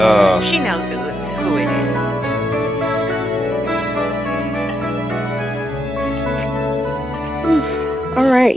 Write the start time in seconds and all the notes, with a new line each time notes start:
Already playing: B1 B2 F#3 B3 D#4 F#4 B4 D#5 F#5 D#6
0.08 B4 F#5 B5
0.14 B3
0.22 F#4 D#5 F#5 B5
0.33 F#4 F#5
0.37 B4 F#5 B5
0.51 B3 F#4 D#5 F#5 B5
0.66 B4 F#5 B5
0.72 B4
0.81 F#4 D#5 F#5 B5
0.91 F#4
0.95 B4 F#5 B5
1.09 B1 B2 G#3 E4 G#4 D5 E5 G#5
1.24 B4 D5 E5 B5
1.29 B3
1.38 D4 G#4 D5 E5 G#5 D6
1.48 E4
1.52 B4 D5 E5 B5
1.66 G#3 C#4 G#4 B4 C#5 D5 E5 G#5 C#6
1.81 B4 D5 E5 B5
1.85 B4
1.94 B3 G#4 B4 D5 E5 G#5 B5
2.04 E4
2.09 B4 D5 E5 B5
2.23 A1 A2 A3 C#4 A4 C#5 E5 A5 C#6
2.38 C#5 E5 C#6
2.43 A3
2.52 D4 A4 C#5 D5 E5 A5 D6
2.62 C#4
2.67 C#5 E5 C#6
2.80 A3 E4 A4 C#5 E5 A5 E6
2.96 C#5 E5 C#6
3.00 A4
3.09 F#4 A4 C#5 E5 F#5 A5 F#6
3.19 C#4
3.24 C#5 E5 C#6
3.38 B1 B2 G#3 D4 B4 D5 E5 G#5
3.52 D5 E5 B5
3.57 G#3
3.66 E4 B4 D5 E5 G#5 E6
3.76 D4
3.81 D5 E5 B5
3.95 G#3 D4 E4 B4 D5 E5 G#5 D6
4.10 D5 E5 B5
4.15 G#4
4.24 C#4 B4 C#5 D5 E5 G#5 C#6
4.34 D4
4.38 D5 E5 B5
4.53 B3 D4 B4 D5 E5 G#5 D6
4.67 D5 E5 B5
4.73 G#3
4.81 E4 B4 D5 E5 G#5 E6
4.91 D4 B5
4.95 D5 E5
5.09 G#3 E4 F#4 B4 D5 E5 F#5 G#5 F#6
5.25 D5 E5 B5
5.29 G#4
5.38 G#4 B4 D5 E5 G#5 G#6
5.49 D4
5.54 D5 E5 B5
5.68 C#2 C#3 A3 C#4 C#5 E5 A5
5.87 C#4
5.96 C#4 C#5 C#6
6.07 E4
6.25 A3 B3 A4 B4 C#5 E5 B5
6.46 C#5
6.54 A3 A4 A5
6.65 E4
6.83 D2 D3 A3 B3 D4 A4 B4 F#5 B5
7.04 B3
7.13 D4 D5 D6
7.23 F#4
7.42 A3 E4 A4 D5 E5 F#5 E6
7.63 B4
7.72 F#4 F#5 F#6
7.83 F#4
8.02 E2 E3 A3 B3 E4 A4 B4 E5 B5 E6
8.23 E4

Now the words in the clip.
uh, she knows who who it is. Oof. All right.